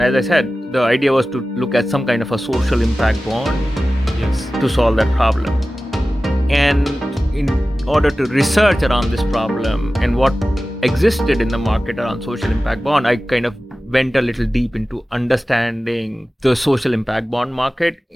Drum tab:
HH |----------------|x-x-xxx-x-x-x-x-|x-x-xxx-x-x-x-x-|x-x-xxx-x-x-x-x-|
CP |----------------|----------------|----------------|----------------|
SD |----------------|------o---o-----|------o-----o---|------o---o-----|
BD |----------------|o--o----o-o-----|o--o--o----o--o-|o--o----o-o-----|

HH |x-x-x-x-xxx-----|----------------|
CP |----------------|x---------------|
SD |----o-o---------|----------------|
BD |o--o--o----o----|o---------------|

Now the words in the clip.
As I said, the idea was to look at some kind of a social impact bond. Yes. To solve that problem, and in order to research around this problem and what existed in the market around social impact bond, I kind of went a little deep into understanding the social impact bond market.